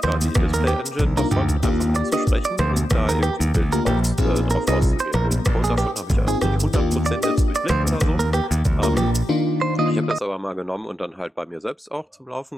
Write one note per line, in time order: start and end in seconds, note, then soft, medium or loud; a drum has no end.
0.02 0.28 D#2 medium
0.02 0.16 C5 medium
0.02 cross-stick medium
0.02 low conga medium
0.02 shaker soft
0.21 high conga medium
0.21 shaker medium
0.35 0.73 D#2 loud
0.35 kick loud
0.35 cross-stick loud
0.35 low conga medium
0.35 shaker medium
0.53 0.63 A#4 medium
0.53 high conga medium
0.53 shaker medium
0.67 0.80 G4 medium
0.67 cross-stick medium
0.67 shaker medium
0.86 shaker medium
0.99 1.23 C2 medium
0.99 kick medium
0.99 high tom medium
0.99 high conga medium
0.99 low conga medium
0.99 shaker medium
1.17 1.40 A#3 medium
1.17 1.40 D4 medium
1.17 1.40 D#4 medium
1.17 1.40 F4 medium
1.17 1.27 A#4 medium
1.17 shaker medium
1.31 1.55 D2 medium
1.31 1.44 G4 medium
1.31 mid tom medium
1.31 low conga medium
1.31 shaker medium
1.49 floor tom medium
1.49 shaker medium
1.63 2.00 D#2 medium
1.63 2.08 A#3 medium
1.63 2.08 D4 medium
1.63 2.08 F4 medium
1.63 2.08 G4 loud
1.63 kick loud
1.63 shaker medium
1.81 high conga medium
1.81 shaker soft
1.95 2.08 D5 medium
1.95 shaker medium
2.12 2.35 A#3 medium
2.12 2.35 D4 medium
2.12 2.36 F4 medium
2.12 2.36 G4 medium
2.12 2.23 D#5 medium
2.12 cross-stick medium
2.12 shaker medium
2.27 kick medium
2.27 shaker medium
2.44 2.55 D5 medium
2.44 shaker medium
2.58 2.83 D2 medium
2.58 2.71 C5 medium
2.58 cross-stick medium
2.58 low conga medium
2.58 shaker soft
2.76 high conga medium
2.76 shaker medium
2.90 3.28 D#2 loud
2.90 kick loud
2.90 cross-stick loud
2.90 low conga medium
2.90 shaker medium
3.09 3.18 A#4 medium
3.09 high conga medium
3.09 shaker medium
3.23 3.35 G4 medium
3.23 cross-stick medium
3.23 shaker medium
3.40 3.51 D#2 medium
3.40 shaker medium
3.55 3.79 D2 loud
3.55 kick medium
3.55 high conga medium
3.55 low conga medium
3.55 shaker medium
3.72 3.95 A#3 medium
3.72 3.95 D4 medium
3.72 3.95 F4 medium
3.72 3.95 G4 medium
3.72 3.82 A#4 medium
3.72 shaker medium
3.86 4.10 A#1 medium
3.86 3.99 G4 medium
3.86 cross-stick medium
3.86 low conga medium
3.86 shaker medium
4.04 shaker medium
4.18 4.56 A#1 loud
4.18 4.64 C4 medium
4.18 4.64 D#4 medium
4.18 4.64 F4 medium
4.18 4.64 G#4 medium
4.18 kick loud
4.18 shaker medium
4.36 high conga medium
4.36 shaker medium
4.50 4.63 A#4 medium
4.50 shaker medium
4.67 4.92 C2 medium
4.67 4.91 C4 medium
4.67 4.91 D#4 medium
4.67 4.91 F4 medium
4.67 4.91 G#4 medium
4.67 4.78 D#5 medium
4.67 cross-stick medium
4.67 shaker medium
4.82 kick medium
4.82 shaker medium
4.99 5.10 C5 medium
4.99 shaker medium
5.13 5.38 A#1 loud
5.13 5.27 A#4 medium
5.13 cross-stick medium
5.13 low conga medium
5.13 shaker soft
5.31 high conga medium
5.31 shaker medium
5.45 5.83 A#1 loud
5.45 kick loud
5.45 cross-stick loud
5.45 low conga medium
5.45 shaker medium
5.64 5.74 G#4 medium
5.64 high conga medium
5.64 shaker medium
5.78 5.90 G4 medium
5.78 cross-stick medium
5.78 shaker medium
5.96 shaker medium
6.10 6.34 G#1 loud
6.10 kick medium
6.10 high conga medium
6.10 low conga medium
6.10 shaker medium
6.27 6.51 C4 medium
6.27 6.51 D#4 medium
6.27 6.51 F4 medium
6.27 6.38 G#4 medium
6.27 6.51 G#4 medium
6.27 shaker soft
6.41 6.66 G1 medium
6.41 6.54 G4 medium
6.41 cross-stick medium
6.41 low conga medium
6.41 shaker medium
6.60 shaker medium
6.74 7.11 D#2 loud
6.74 7.19 A#3 medium
6.74 7.19 D4 medium
6.74 7.19 F4 medium
6.74 7.19 G4 loud
6.74 kick loud
6.74 shaker medium
6.91 high conga medium
6.91 shaker medium
7.05 7.18 D5 medium
7.05 shaker soft
7.23 7.46 A#3 medium
7.23 7.47 D4 medium
7.23 7.47 F4 medium
7.23 7.47 G4 medium
7.23 7.33 D#5 medium
7.23 cross-stick medium
7.23 shaker medium
7.38 kick medium
7.38 shaker medium
7.55 7.65 D5 medium
7.55 shaker medium
7.68 7.94 D2 medium
7.68 7.82 C5 medium
7.68 cross-stick medium
7.68 low conga medium
7.68 shaker soft
7.87 high conga medium
7.87 shaker medium
8.01 8.39 D#2 medium
8.01 kick loud
8.01 cross-stick loud
8.01 low conga medium
8.01 shaker medium
8.19 8.29 A#4 medium
8.19 high conga medium
8.19 shaker medium
8.33 8.46 G4 medium
8.33 cross-stick medium
8.33 shaker medium
8.51 8.62 D#2 medium
8.51 shaker medium
8.65 8.97 D2 loud
8.65 kick medium
8.65 high conga medium
8.65 low conga medium
8.65 shaker medium
8.82 9.06 A#3 medium
8.82 9.06 D4 medium
8.82 9.06 F4 medium
8.82 9.06 G4 medium
8.82 8.93 A#4 medium
8.82 shaker soft
8.97 9.21 A#1 medium
8.97 9.10 G4 medium
8.97 cross-stick medium
8.97 low conga medium
8.97 shaker medium
9.15 shaker medium
9.29 9.74 D#3 medium
9.29 9.74 A#3 medium
9.29 9.74 D4 medium
9.29 9.74 D#4 medium
9.29 9.74 F4 loud
9.61 9.73 C5 medium
9.78 10.02 D#3 medium
9.78 10.02 A#3 medium
9.78 10.02 D4 medium
9.78 10.02 D#4 medium
9.78 10.02 F4 medium
9.78 9.89 D#5 medium
10.11 10.19 D#5 medium